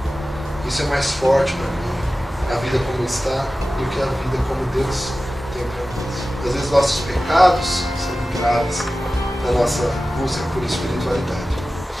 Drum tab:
CC |------------|------------|------------|x-----------|
HH |x-x-x-x-x-x-|x-x-x-x-x-x-|x-x-x-------|--x-x-x-x-x-|
SD |------r-r---|------r-----|------oo-ooo|------o-----|
BD |o---------o-|o---------o-|o-----------|o---------o-|

CC |------------|
HH |x-x-x-x-x-x-|
SD |------o-o---|
BD |o---------o-|